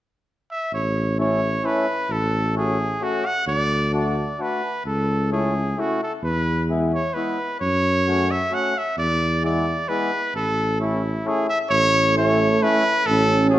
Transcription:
0.51 trumpet E5
0.72 tuba A1, trumpet C#5
1.18 accordion A3 C#4 E4, trumpet C#5
1.63 accordion A3 C#4 E4, trumpet B4
2.09 tuba A1, trumpet A4
2.55 accordion A3 C#4 F#4, trumpet G#4
3.01 accordion A3 C#4 F#4, trumpet F#4
3.26 trumpet F#5
3.47 tuba D2, trumpet D5
3.93 accordion A3 D4 F#4, trumpet D5
4.38 accordion A3 D4 F#4, trumpet B4
4.85 tuba C#2, trumpet A4
5.30 accordion A3 C#4 E4, trumpet G#4
5.77 accordion A3 C#4 E4, trumpet F#4
6.03 trumpet A4
6.23 tuba E2, trumpet B4
6.69 accordion G#3 B3 E4
6.94 trumpet C#5
7.14 accordion G#3 B3 E4, trumpet B4
7.60 tuba F#2, trumpet C#5
8.07 accordion A3 C#4 F#4
8.31 trumpet E5
8.51 accordion A3 C#4 F#4, trumpet F#5
8.78 trumpet E5
8.97 tuba E2, trumpet D5
9.43 accordion G#3 B3 E4, trumpet D5
9.89 accordion G#3 B3 E4, trumpet B4
10.34 tuba A1, trumpet A4
10.80 accordion A3 C#4 E4, trumpet E4
11.25 accordion A3 C#4 E4, trumpet G#4
11.49 trumpet E5
11.70 tuba A1, euphonium A3, trumpet C#5
12.16 accordion A3 C#4 E4, trumpet C#5
12.61 accordion A3 C#4 E4, trumpet B4
13.06 tuba A1, euphonium C#4, trumpet A4
13.50 accordion A3 C#4 F#4, trumpet G#4

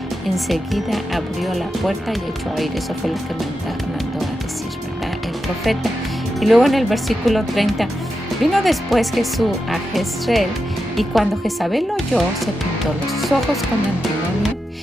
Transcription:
Already playing: lead electric guitar C4
0.10 picked electric bass F1, lead electric guitar A#3, snare, closed hi-hat
0.31 picked electric bass F1, lead electric guitar C4, closed hi-hat
0.51 picked electric bass F1, kick, closed hi-hat
0.71 picked electric bass F1, kick, closed hi-hat
0.92 picked electric bass F1, snare, closed hi-hat
1.13 picked electric bass F1, lead electric guitar D#4, kick, closed hi-hat
1.33 picked electric bass F1, lead electric guitar F4, closed hi-hat
1.54 picked electric bass F1, closed hi-hat
1.74 picked electric bass C#2, snare, closed hi-hat
1.95 picked electric bass D#2, closed hi-hat
2.15 picked electric bass F1, lead electric guitar F4, kick, closed hi-hat
2.36 picked electric bass F1, lead electric guitar C4, kick, closed hi-hat
2.56 picked electric bass F1, snare, closed hi-hat
2.77 picked electric bass F1, lead electric guitar C4, kick, closed hi-hat
2.97 picked electric bass F1, lead electric guitar C4, closed hi-hat
3.18 picked electric bass F1, lead electric guitar C4, closed hi-hat
3.39 picked electric bass F1, lead electric guitar A#3, snare, closed hi-hat
3.59 picked electric bass F1, lead electric guitar C4, closed hi-hat
3.79 picked electric bass F1, kick, closed hi-hat
4.00 picked electric bass F1, kick, closed hi-hat
4.20 picked electric bass F1, snare, closed hi-hat
4.40 picked electric bass F1, lead electric guitar D#4, kick, closed hi-hat
4.62 picked electric bass F1, lead electric guitar F4, closed hi-hat
4.82 picked electric bass F1, closed hi-hat
5.03 picked electric bass G#1, kick
5.13 kick
5.23 picked electric bass C#2, kick
5.35 snare
5.44 picked electric bass F1, overdriven electric guitar F2 C3 F3, lead electric guitar F4, kick, closed hi-hat
5.64 picked electric bass F1, overdriven electric guitar F2 C3, lead electric guitar C4, kick, closed hi-hat
5.84 picked electric bass F1, overdriven electric guitar F2 C3 F3, snare, closed hi-hat
6.05 picked electric bass F1, overdriven electric guitar F2 C3, lead electric guitar C4, kick, closed hi-hat
6.26 picked electric bass F1, overdriven electric guitar F2 C3, lead electric guitar C4, closed hi-hat
6.46 picked electric bass F1, overdriven electric guitar F2 C3 F3, closed hi-hat
6.66 picked electric bass F1, overdriven electric guitar F2 C3, lead electric guitar A#3, snare, closed hi-hat
6.87 picked electric bass F1, overdriven electric guitar F2 C3, lead electric guitar C4, closed hi-hat
7.07 picked electric bass F1, overdriven electric guitar F2 C3 F3, kick, closed hi-hat
7.27 picked electric bass F1, overdriven electric guitar F2 C3, kick, closed hi-hat
7.48 picked electric bass F1, overdriven electric guitar F2 C3 F3, lead electric guitar C4, snare, closed hi-hat
7.69 picked electric bass F1, overdriven electric guitar F2 C3, lead electric guitar D#4, kick, closed hi-hat
7.89 picked electric bass F1, overdriven electric guitar F2 C3, closed hi-hat
7.94 lead electric guitar F4
8.10 picked electric bass F1, overdriven electric guitar F2 C3 F3, closed hi-hat
8.30 picked electric bass C#2, overdriven electric guitar C#3 G#3 C#4, snare, closed hi-hat
8.37 lead electric guitar D#4
8.51 picked electric bass D#2, overdriven electric guitar D#3 A#3 D#4, closed hi-hat
8.71 picked electric bass F1, overdriven electric guitar F2 C3 F3, kick, closed hi-hat
8.76 lead electric guitar F4
8.92 picked electric bass F1, overdriven electric guitar F2 C3, kick, closed hi-hat
8.96 lead electric guitar C4
9.12 picked electric bass F1, overdriven electric guitar F2 C3 F3, snare, closed hi-hat
9.32 picked electric bass F1, overdriven electric guitar F2 C3, lead electric guitar C4, kick, closed hi-hat
9.53 picked electric bass F1, overdriven electric guitar F2 C3, lead electric guitar F4, closed hi-hat
9.72 picked electric bass F1, overdriven electric guitar F2 C3 F3, closed hi-hat
9.93 picked electric bass F1, overdriven electric guitar F2 C3, snare, closed hi-hat
10.13 picked electric bass F1, overdriven electric guitar F2 C3, closed hi-hat
10.34 picked electric bass F1, overdriven electric guitar F2 C3 F3, kick, closed hi-hat
10.55 picked electric bass F1, overdriven electric guitar F2 C3, kick, closed hi-hat
10.75 picked electric bass F1, overdriven electric guitar F2 C3 F3, snare, closed hi-hat
10.96 picked electric bass F#1, overdriven electric guitar F2 C3, kick, closed hi-hat
11.17 kick, crash
11.99 picked electric bass F1, overdriven electric guitar F2 C3, kick, crash
12.20 picked electric bass F1, overdriven electric guitar F2 C3 F3, kick, ride
12.40 picked electric bass F1, overdriven electric guitar F2 C3, snare, ride
12.61 picked electric bass G#1, overdriven electric guitar G#2 D#3 G#3, kick, ride
12.82 picked electric bass F1, overdriven electric guitar F2 C3, kick, ride
13.01 picked electric bass C#2, overdriven electric guitar C#3 G#3 C#4, ride
13.22 picked electric bass F1, overdriven electric guitar F2 C3 F3, snare, ride
13.43 picked electric bass A#1, overdriven electric guitar A#2 F3 A#3, kick, ride
13.55 snare
13.63 picked electric bass F1, overdriven electric guitar F2 C3 F3, kick, ride
13.84 picked electric bass F1, overdriven electric guitar F2 C3, ride
14.04 picked electric bass D#2, overdriven electric guitar D#3 A#3 D#4, snare, ride
14.25 picked electric bass F1, overdriven electric guitar F2 C3, ride
14.45 picked electric bass G#1, overdriven electric guitar G#2 D#3 G#3, kick, ride

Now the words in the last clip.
Enseguida abrió la puerta y echó a ir. Eso fue lo que mandó a decir, ¿verdad? El profeta. Y luego en el versículo 30. Vino después Jesús a Jezreel y cuando Jezabel lo oyó, se pintó los ojos con antimonio